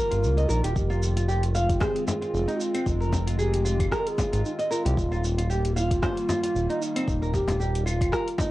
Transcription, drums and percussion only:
0.12 closed hi-hat, shaker
0.24 shaker
0.38 closed hi-hat, shaker
0.50 shaker
0.64 closed hi-hat, shaker
0.76 kick, shaker
0.91 shaker
1.03 shaker
1.17 closed hi-hat, shaker
1.29 shaker
1.43 closed hi-hat, shaker
1.55 shaker
1.69 kick, closed hi-hat, shaker
1.80 kick, cross-stick, frame drum, shaker
1.96 closed hi-hat, shaker
2.08 frame drum, shaker
2.22 closed hi-hat, shaker
2.34 shaker
2.48 closed hi-hat, shaker
2.60 shaker
2.75 closed hi-hat, claves, shaker
2.86 kick, shaker
3.01 shaker
3.12 kick, frame drum, shaker
3.27 closed hi-hat, shaker
3.39 shaker
3.54 closed hi-hat, shaker
3.66 shaker
3.80 kick, closed hi-hat, claves, shaker
3.92 kick, cross-stick, shaker
4.07 closed hi-hat, shaker
4.18 kick, frame drum, shaker
4.33 closed hi-hat, shaker
4.45 shaker
4.59 closed hi-hat, shaker
4.71 shaker
4.86 closed hi-hat, shaker
4.97 kick, shaker
5.12 shaker
5.24 shaker
5.38 closed hi-hat, shaker
5.50 shaker
5.65 closed hi-hat, shaker
5.77 shaker
5.91 kick, closed hi-hat, shaker
6.02 kick, cross-stick, frame drum, shaker
6.17 closed hi-hat, shaker
6.29 frame drum, shaker
6.43 closed hi-hat, shaker
6.56 shaker
6.70 closed hi-hat, shaker
6.82 shaker
6.96 closed hi-hat, claves, shaker
7.08 kick, shaker
7.23 shaker
7.34 kick, frame drum, shaker
7.48 closed hi-hat, frame drum, shaker
7.61 shaker
7.75 closed hi-hat, shaker
7.87 claves, shaker
8.01 kick, closed hi-hat, claves, shaker
8.13 kick, cross-stick, shaker
8.28 closed hi-hat, shaker
8.38 kick, frame drum, shaker

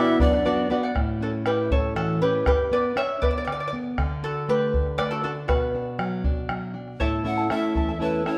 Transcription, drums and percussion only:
0.08 bombo rim
0.20 bombo low
0.33 bombo rim
0.71 bombo rim
0.84 bombo rim
0.96 bombo rim, bombo low
1.08 bombo rim
1.46 bombo rim
1.71 bombo low
1.84 bombo rim
1.96 bombo rim
2.46 bombo rim, bombo low
2.60 bombo rim
2.97 bombo rim
3.22 bombo low
3.36 bombo rim
3.48 bombo rim
3.98 bombo rim, bombo low
4.11 bombo rim
4.74 bombo low
4.86 bombo rim
4.99 bombo rim
5.49 bombo rim, bombo low
5.62 bombo rim
5.99 bombo rim
6.24 bombo low
6.49 bombo rim
6.75 bombo rim
6.88 bombo rim
7.00 bombo low
7.50 bombo rim
7.75 bombo low
8.01 bombo rim
8.26 bombo rim

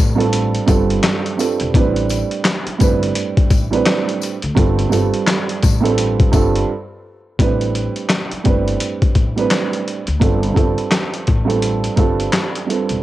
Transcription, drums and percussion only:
0.20 closed hi-hat
0.33 closed hi-hat
0.55 closed hi-hat
0.68 kick, closed hi-hat, tambourine
0.90 closed hi-hat
1.03 snare, clap, closed hi-hat
1.26 closed hi-hat
1.39 closed hi-hat, tambourine
1.60 closed hi-hat
1.74 kick, closed hi-hat
1.96 closed hi-hat
2.09 closed hi-hat, tambourine
2.31 closed hi-hat
2.45 snare, clap, closed hi-hat
2.67 closed hi-hat
2.80 kick, closed hi-hat, tambourine
3.03 closed hi-hat
3.15 closed hi-hat
3.37 kick, closed hi-hat
3.50 kick, closed hi-hat, tambourine
3.73 closed hi-hat
3.85 snare, clap, closed hi-hat
4.09 closed hi-hat
4.22 closed hi-hat, tambourine
4.42 closed hi-hat
4.57 kick, closed hi-hat
4.79 closed hi-hat
4.92 closed hi-hat, tambourine
5.14 closed hi-hat
5.27 snare, clap, closed hi-hat
5.49 closed hi-hat
5.63 kick, closed hi-hat, tambourine
5.85 closed hi-hat
5.98 closed hi-hat
6.20 kick, closed hi-hat
6.33 kick, closed hi-hat, tambourine
6.55 closed hi-hat
7.39 kick, closed hi-hat
7.61 closed hi-hat
7.75 closed hi-hat
7.96 closed hi-hat
8.09 snare, clap, closed hi-hat
8.31 closed hi-hat
8.45 kick, closed hi-hat
8.68 closed hi-hat
8.80 closed hi-hat
9.02 kick, closed hi-hat
9.15 kick, closed hi-hat
9.38 closed hi-hat
9.50 snare, clap, closed hi-hat
9.73 closed hi-hat
9.88 closed hi-hat
10.07 closed hi-hat
10.21 kick, closed hi-hat
10.43 closed hi-hat
10.56 kick, closed hi-hat
10.78 closed hi-hat
10.91 snare, clap, closed hi-hat
11.14 closed hi-hat
11.27 kick, closed hi-hat
11.50 closed hi-hat
11.62 closed hi-hat
11.84 closed hi-hat
11.97 kick, closed hi-hat
12.20 closed hi-hat
12.32 snare, clap, closed hi-hat
12.55 closed hi-hat
12.70 closed hi-hat
12.89 closed hi-hat

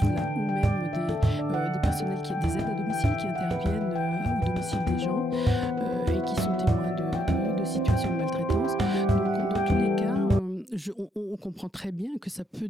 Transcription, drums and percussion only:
0.02 cajon bass
0.17 cajon slap
0.63 cajon bass
0.93 cajon slap
1.09 cajon slap
1.23 cajon bass
1.38 cajon slap
1.53 cajon slap
1.83 cajon bass, cajon slap
2.14 cajon slap
2.44 cajon bass, cajon slap
2.59 cajon slap
2.90 cajon slap
3.04 cajon bass
3.51 cajon slap
3.66 cajon bass, cajon slap
4.12 cajon slap
4.26 cajon bass
4.42 cajon bass
4.56 cajon slap
4.73 cajon slap
4.87 cajon bass, cajon slap
5.33 cajon slap
5.47 cajon bass
5.63 cajon slap
5.93 cajon slap
6.07 cajon bass, cajon slap
6.38 cajon slap
6.67 cajon bass
6.83 cajon slap
6.97 cajon slap
7.13 cajon slap
7.28 cajon bass, cajon slap
7.74 cajon slap
7.88 cajon bass
8.04 cajon slap
8.35 cajon slap
8.50 cajon bass, cajon slap
8.80 cajon slap
9.09 cajon bass
9.26 cajon slap
9.40 cajon slap
9.55 cajon slap
9.70 cajon bass, cajon slap
10.16 cajon slap
10.30 cajon bass

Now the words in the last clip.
Voilà, ou même des, euh, des personnels, qui, des aides à domicile qui interviennent au domicile des gens euh, et qui sont témoins de, de, de, situations de maltraitance. Donc, dans tous les cas, euh, je, on, on, comprend très bien que ça peut